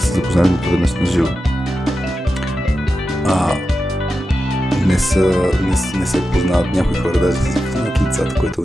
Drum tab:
CC |-------|-------|-------|x------|
HH |xxxxxxx|xxxxxxx|xxxxxxx|-xxxxxx|
SD |--oo-o-|-oooo--|-oo-o-o|--o---o|
BD |o---o--|o---o-o|o---o--|o---o-o|

CC |-------|-------|
HH |xxxxxxx|xxxxxxx|
SD |--oo---|--ooo--|
BD |o---o--|o---o-o|